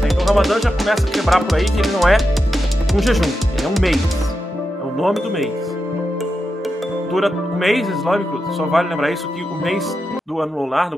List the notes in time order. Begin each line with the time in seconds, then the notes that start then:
Already playing: A3 D4 E4 A4 C5 D5 E5
0.02 G1, high bongo
0.09 A3 D4 E4 C5, kick, closed hi-hat
0.20 snare
0.28 closed hi-hat
0.34 C2 A3 D4 E4 A4, high bongo
0.40 C5
0.45 snare, closed hi-hat
0.62 G1, kick, closed hi-hat
0.80 snare, closed hi-hat, high bongo
0.97 G4, kick, closed hi-hat
1.07 snare
1.15 snare, closed hi-hat
1.24 kick
1.31 A3 D4 E4 C5, closed hi-hat
1.41 high bongo
1.48 C2 A3 D4 E4 C5, kick, closed hi-hat
1.59 snare
1.67 closed hi-hat
1.74 C2 A3 D4 E4, high bongo
1.80 D5
1.85 snare, closed hi-hat
2.02 G1, closed hi-hat
2.19 G1, snare, closed hi-hat
2.37 kick, closed hi-hat
2.46 high bongo
2.54 snare, closed hi-hat
2.63 snare, high bongo
2.72 closed hi-hat
2.81 G1, high bongo
2.88 A3 D4 E4 C5, kick, closed hi-hat
2.99 snare
3.07 closed hi-hat
3.13 C2 A3 D4, high bongo
3.17 E4 C5
3.24 snare, closed hi-hat
3.41 G1, kick, closed hi-hat
3.58 snare, closed hi-hat, high bongo
3.76 G1, kick, closed hi-hat
3.86 snare
3.94 E2, snare, closed hi-hat
4.02 A3 D4 E4 C5, kick, high bongo
4.10 A1 A3 D4 E4 D5, closed hi-hat
4.21 high bongo
4.27 F3 D4 E4 C5
4.52 F3 D4
4.56 E4 D5
5.16 C5
5.43 A4
5.67 F3 D4 E4 C5
5.92 F3 D4
5.96 E4 C5
6.21 A4
6.65 A4
6.82 C5
6.89 F3 D4 E4 C5
7.06 F3 D4 E4 C5 B5
7.32 F3 D4 E4
7.38 D5
8.46 F3 D4 E4 C5
8.71 F3 D4
8.75 E4 C5
9.60 F3 D4 E4 C5
9.68 F3 D4 E4 D5
9.85 G3 A3 C4 G4 A4 B4
10.11 A3 C4
10.15 G4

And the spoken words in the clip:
Né? Então o Ramadã já começa a quebrar por aí que ele não é um jejum, ele é um mês. É o nome do mês. Dura o mês islâmico, só vale lembrar isso que o mês do ano lunar, do